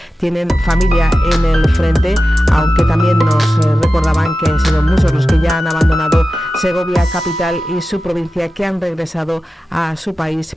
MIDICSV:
0, 0, Header, 1, 4, 480
1, 0, Start_track
1, 0, Key_signature, 1, "minor"
1, 0, Tempo, 416667
1, 573, Time_signature, 4, 2, 24, 8
1, 11685, End_track
2, 0, Start_track
2, 0, Title_t, "Harp"
2, 0, Program_c, 0, 46
2, 573, Note_on_c, 0, 83, 108
2, 1051, Note_on_c, 0, 87, 87
2, 1289, Note_on_c, 0, 88, 81
2, 1358, Note_off_c, 0, 87, 0
2, 1774, Note_on_c, 0, 91, 91
2, 2131, Note_off_c, 0, 83, 0
2, 2249, Note_off_c, 0, 91, 0
2, 2254, Note_on_c, 0, 91, 84
2, 2492, Note_on_c, 0, 90, 114
2, 2561, Note_off_c, 0, 91, 0
2, 2599, Note_off_c, 0, 88, 0
2, 2968, Note_on_c, 0, 88, 92
2, 3214, Note_on_c, 0, 87, 82
2, 3283, Note_off_c, 0, 88, 0
2, 3452, Note_on_c, 0, 88, 92
2, 3521, Note_off_c, 0, 87, 0
2, 3688, Note_on_c, 0, 84, 87
2, 3714, Note_off_c, 0, 90, 0
2, 4412, Note_off_c, 0, 84, 0
2, 4416, Note_on_c, 0, 84, 114
2, 4761, Note_off_c, 0, 88, 0
2, 4898, Note_on_c, 0, 88, 94
2, 5135, Note_on_c, 0, 90, 88
2, 5614, Note_on_c, 0, 91, 75
2, 5683, Note_off_c, 0, 90, 0
2, 5921, Note_off_c, 0, 84, 0
2, 6085, Note_off_c, 0, 91, 0
2, 6090, Note_on_c, 0, 91, 89
2, 6207, Note_off_c, 0, 88, 0
2, 6329, Note_on_c, 0, 90, 109
2, 6398, Note_off_c, 0, 91, 0
2, 6816, Note_on_c, 0, 88, 85
2, 7061, Note_on_c, 0, 87, 85
2, 7130, Note_off_c, 0, 88, 0
2, 7289, Note_off_c, 0, 90, 0
2, 7294, Note_on_c, 0, 90, 83
2, 7531, Note_off_c, 0, 87, 0
2, 7536, Note_on_c, 0, 87, 77
2, 8012, Note_on_c, 0, 83, 89
2, 8516, Note_off_c, 0, 90, 0
2, 8892, Note_off_c, 0, 87, 0
2, 9646, Note_off_c, 0, 83, 0
2, 11685, End_track
3, 0, Start_track
3, 0, Title_t, "808-style bass"
3, 0, Program_c, 1, 38
3, 573, Note_on_c, 1, 28, 112
3, 1264, Note_off_c, 1, 28, 0
3, 1293, Note_on_c, 1, 28, 105
3, 1869, Note_off_c, 1, 28, 0
3, 1892, Note_on_c, 1, 40, 109
3, 2133, Note_on_c, 1, 35, 101
3, 2150, Note_off_c, 1, 40, 0
3, 2247, Note_off_c, 1, 35, 0
3, 2252, Note_on_c, 1, 33, 106
3, 2733, Note_on_c, 1, 35, 98
3, 2750, Note_off_c, 1, 33, 0
3, 2846, Note_off_c, 1, 35, 0
3, 2852, Note_on_c, 1, 33, 104
3, 3198, Note_off_c, 1, 33, 0
3, 3213, Note_on_c, 1, 45, 110
3, 4367, Note_off_c, 1, 45, 0
3, 4412, Note_on_c, 1, 36, 113
3, 4773, Note_on_c, 1, 43, 99
3, 4790, Note_off_c, 1, 36, 0
3, 4886, Note_off_c, 1, 43, 0
3, 5133, Note_on_c, 1, 36, 111
3, 5492, Note_on_c, 1, 35, 97
3, 5510, Note_off_c, 1, 36, 0
3, 5720, Note_off_c, 1, 35, 0
3, 5732, Note_on_c, 1, 48, 104
3, 6078, Note_off_c, 1, 48, 0
3, 6092, Note_on_c, 1, 35, 104
3, 6323, Note_off_c, 1, 35, 0
3, 11685, End_track
4, 0, Start_track
4, 0, Title_t, "Drums"
4, 573, Note_on_c, 9, 36, 127
4, 573, Note_on_c, 9, 42, 88
4, 688, Note_off_c, 9, 36, 0
4, 688, Note_off_c, 9, 42, 0
4, 813, Note_on_c, 9, 42, 81
4, 928, Note_off_c, 9, 42, 0
4, 933, Note_on_c, 9, 42, 81
4, 1048, Note_off_c, 9, 42, 0
4, 1292, Note_on_c, 9, 42, 70
4, 1293, Note_on_c, 9, 36, 90
4, 1407, Note_off_c, 9, 42, 0
4, 1408, Note_off_c, 9, 36, 0
4, 1531, Note_on_c, 9, 39, 127
4, 1532, Note_on_c, 9, 42, 91
4, 1646, Note_off_c, 9, 39, 0
4, 1647, Note_off_c, 9, 42, 0
4, 1892, Note_on_c, 9, 36, 99
4, 2007, Note_off_c, 9, 36, 0
4, 2012, Note_on_c, 9, 42, 63
4, 2128, Note_off_c, 9, 42, 0
4, 2252, Note_on_c, 9, 36, 93
4, 2252, Note_on_c, 9, 42, 83
4, 2367, Note_off_c, 9, 36, 0
4, 2367, Note_off_c, 9, 42, 0
4, 2492, Note_on_c, 9, 42, 85
4, 2607, Note_off_c, 9, 42, 0
4, 2732, Note_on_c, 9, 42, 85
4, 2847, Note_off_c, 9, 42, 0
4, 2852, Note_on_c, 9, 36, 91
4, 2852, Note_on_c, 9, 42, 77
4, 2967, Note_off_c, 9, 42, 0
4, 2968, Note_off_c, 9, 36, 0
4, 3212, Note_on_c, 9, 42, 72
4, 3213, Note_on_c, 9, 36, 94
4, 3327, Note_off_c, 9, 42, 0
4, 3328, Note_off_c, 9, 36, 0
4, 3692, Note_on_c, 9, 37, 109
4, 3807, Note_off_c, 9, 37, 0
4, 3812, Note_on_c, 9, 42, 71
4, 3927, Note_off_c, 9, 42, 0
4, 3932, Note_on_c, 9, 39, 116
4, 4047, Note_off_c, 9, 39, 0
4, 4172, Note_on_c, 9, 42, 84
4, 4288, Note_off_c, 9, 42, 0
4, 4412, Note_on_c, 9, 36, 123
4, 4412, Note_on_c, 9, 42, 88
4, 4527, Note_off_c, 9, 42, 0
4, 4528, Note_off_c, 9, 36, 0
4, 4652, Note_on_c, 9, 42, 86
4, 4767, Note_off_c, 9, 42, 0
4, 4772, Note_on_c, 9, 42, 80
4, 4888, Note_off_c, 9, 42, 0
4, 5132, Note_on_c, 9, 42, 73
4, 5133, Note_on_c, 9, 36, 92
4, 5248, Note_off_c, 9, 36, 0
4, 5248, Note_off_c, 9, 42, 0
4, 5372, Note_on_c, 9, 39, 127
4, 5373, Note_on_c, 9, 42, 93
4, 5488, Note_off_c, 9, 39, 0
4, 5488, Note_off_c, 9, 42, 0
4, 5732, Note_on_c, 9, 36, 97
4, 5848, Note_off_c, 9, 36, 0
4, 5852, Note_on_c, 9, 42, 60
4, 5968, Note_off_c, 9, 42, 0
4, 6092, Note_on_c, 9, 36, 94
4, 6092, Note_on_c, 9, 42, 83
4, 6207, Note_off_c, 9, 36, 0
4, 6208, Note_off_c, 9, 42, 0
4, 6333, Note_on_c, 9, 42, 86
4, 6448, Note_off_c, 9, 42, 0
4, 6572, Note_on_c, 9, 42, 85
4, 6688, Note_off_c, 9, 42, 0
4, 6692, Note_on_c, 9, 42, 77
4, 6693, Note_on_c, 9, 36, 88
4, 6808, Note_off_c, 9, 36, 0
4, 6808, Note_off_c, 9, 42, 0
4, 7052, Note_on_c, 9, 42, 70
4, 7053, Note_on_c, 9, 36, 91
4, 7167, Note_off_c, 9, 42, 0
4, 7168, Note_off_c, 9, 36, 0
4, 8012, Note_on_c, 9, 36, 107
4, 8012, Note_on_c, 9, 49, 87
4, 8127, Note_off_c, 9, 36, 0
4, 8127, Note_off_c, 9, 49, 0
4, 11685, End_track
0, 0, End_of_file